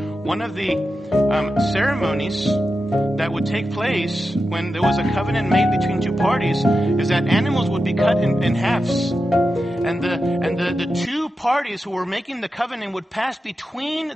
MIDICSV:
0, 0, Header, 1, 2, 480
1, 0, Start_track
1, 0, Tempo, 887574
1, 610, Time_signature, 4, 2, 24, 8
1, 1579, Tempo, 950872
1, 2539, Tempo, 916031
1, 3499, Tempo, 891530
1, 5868, End_track
2, 0, Start_track
2, 0, Title_t, "Felt piano"
2, 0, Program_c, 0, 0
2, 0, Control_c, 0, 64, 127
2, 0, Note_on_c, 0, 44, 47
2, 0, Note_on_c, 0, 51, 40
2, 0, Note_on_c, 0, 68, 54
2, 0, Note_on_c, 0, 71, 55
2, 0, Note_on_c, 0, 75, 73
2, 135, Note_on_c, 0, 63, 43
2, 361, Note_off_c, 0, 51, 0
2, 368, Note_on_c, 0, 73, 58
2, 369, Note_on_c, 0, 51, 37
2, 392, Note_off_c, 0, 75, 0
2, 589, Note_off_c, 0, 44, 0
2, 589, Note_off_c, 0, 71, 0
2, 590, Note_off_c, 0, 68, 0
2, 595, Note_off_c, 0, 63, 0
2, 601, Note_off_c, 0, 51, 0
2, 605, Note_on_c, 0, 75, 69
2, 607, Note_on_c, 0, 37, 47
2, 610, Note_on_c, 0, 68, 51
2, 615, Note_off_c, 0, 73, 0
2, 617, Control_c, 0, 64, 0
2, 711, Control_c, 0, 64, 127
2, 845, Note_on_c, 0, 77, 62
2, 848, Note_on_c, 0, 44, 39
2, 854, Note_off_c, 0, 75, 0
2, 1085, Note_on_c, 0, 73, 52
2, 1088, Note_on_c, 0, 56, 39
2, 1094, Note_off_c, 0, 77, 0
2, 1320, Note_off_c, 0, 44, 0
2, 1328, Note_on_c, 0, 44, 33
2, 1331, Note_on_c, 0, 75, 49
2, 1337, Note_off_c, 0, 73, 0
2, 1558, Note_off_c, 0, 68, 0
2, 1576, Note_on_c, 0, 49, 35
2, 1579, Note_on_c, 0, 77, 53
2, 1586, Note_off_c, 0, 75, 0
2, 1586, Note_on_c, 0, 68, 38
2, 1586, Note_on_c, 0, 73, 43
2, 1805, Note_off_c, 0, 44, 0
2, 1812, Note_on_c, 0, 44, 33
2, 2040, Note_off_c, 0, 56, 0
2, 2060, Note_on_c, 0, 53, 36
2, 2284, Note_off_c, 0, 77, 0
2, 2295, Note_off_c, 0, 44, 0
2, 2303, Note_on_c, 0, 44, 31
2, 2517, Note_off_c, 0, 37, 0
2, 2517, Note_off_c, 0, 49, 0
2, 2522, Note_off_c, 0, 68, 0
2, 2522, Note_off_c, 0, 73, 0
2, 2524, Note_off_c, 0, 53, 0
2, 2531, Note_off_c, 0, 44, 0
2, 2536, Note_on_c, 0, 37, 50
2, 2542, Note_on_c, 0, 77, 59
2, 2543, Note_on_c, 0, 80, 81
2, 2546, Control_c, 0, 64, 0
2, 2638, Control_c, 0, 64, 127
2, 2657, Note_on_c, 0, 44, 38
2, 2780, Note_on_c, 0, 49, 45
2, 2892, Note_off_c, 0, 44, 0
2, 2900, Note_on_c, 0, 44, 39
2, 2902, Note_on_c, 0, 78, 87
2, 2914, Note_off_c, 0, 80, 0
2, 3024, Note_on_c, 0, 53, 44
2, 3144, Note_on_c, 0, 56, 45
2, 3248, Note_off_c, 0, 53, 0
2, 3256, Note_on_c, 0, 53, 43
2, 3261, Note_on_c, 0, 80, 67
2, 3275, Note_off_c, 0, 78, 0
2, 3374, Note_off_c, 0, 49, 0
2, 3382, Note_on_c, 0, 49, 42
2, 3480, Note_off_c, 0, 77, 0
2, 3488, Note_off_c, 0, 44, 0
2, 3496, Note_on_c, 0, 44, 55
2, 3496, Note_on_c, 0, 77, 64
2, 3505, Note_off_c, 0, 80, 0
2, 3507, Note_on_c, 0, 68, 44
2, 3613, Note_on_c, 0, 65, 45
2, 3727, Note_off_c, 0, 49, 0
2, 3735, Note_on_c, 0, 49, 40
2, 3848, Note_off_c, 0, 44, 0
2, 3856, Note_on_c, 0, 44, 46
2, 3956, Note_off_c, 0, 77, 0
2, 3966, Note_off_c, 0, 53, 0
2, 3974, Note_on_c, 0, 53, 49
2, 4078, Note_off_c, 0, 56, 0
2, 4100, Note_on_c, 0, 56, 44
2, 4209, Note_off_c, 0, 53, 0
2, 4217, Note_on_c, 0, 53, 42
2, 4217, Note_on_c, 0, 75, 69
2, 4225, Note_on_c, 0, 72, 53
2, 4333, Note_off_c, 0, 49, 0
2, 4341, Note_on_c, 0, 49, 42
2, 4435, Note_off_c, 0, 65, 0
2, 4437, Note_off_c, 0, 37, 0
2, 4440, Note_off_c, 0, 44, 0
2, 4442, Note_off_c, 0, 68, 0
2, 4449, Note_off_c, 0, 56, 0
2, 4451, Note_off_c, 0, 53, 0
2, 4457, Note_off_c, 0, 49, 0
2, 4461, Note_on_c, 0, 46, 56
2, 4467, Control_c, 0, 64, 0
2, 4573, Control_c, 0, 64, 127
2, 4581, Note_on_c, 0, 53, 42
2, 4700, Note_on_c, 0, 73, 60
2, 4706, Note_on_c, 0, 61, 49
2, 4713, Note_off_c, 0, 75, 0
2, 4814, Note_off_c, 0, 53, 0
2, 4822, Note_on_c, 0, 53, 47
2, 4923, Note_off_c, 0, 73, 0
2, 4934, Note_on_c, 0, 77, 76
2, 4939, Note_on_c, 0, 73, 54
2, 4943, Note_on_c, 0, 65, 52
2, 5063, Note_on_c, 0, 70, 52
2, 5160, Note_off_c, 0, 72, 0
2, 5173, Note_off_c, 0, 65, 0
2, 5181, Note_on_c, 0, 65, 45
2, 5292, Note_off_c, 0, 61, 0
2, 5301, Note_on_c, 0, 61, 41
2, 5411, Note_off_c, 0, 53, 0
2, 5419, Note_on_c, 0, 53, 53
2, 5537, Note_off_c, 0, 70, 0
2, 5545, Note_on_c, 0, 70, 45
2, 5653, Note_off_c, 0, 61, 0
2, 5661, Note_on_c, 0, 61, 46
2, 5777, Note_off_c, 0, 53, 0
2, 5785, Note_on_c, 0, 53, 43
2, 5868, Note_off_c, 0, 46, 0
2, 5868, Note_off_c, 0, 53, 0
2, 5868, Note_off_c, 0, 61, 0
2, 5868, Note_off_c, 0, 65, 0
2, 5868, Note_off_c, 0, 70, 0
2, 5868, Note_off_c, 0, 73, 0
2, 5868, Note_off_c, 0, 77, 0
2, 5868, End_track
0, 0, End_of_file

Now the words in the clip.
one of the um, ceremonies that would take place when there was a covenant made between two parties is that animals would be cut in, in halves and the, and the, the two parties who were making the covenant would pass between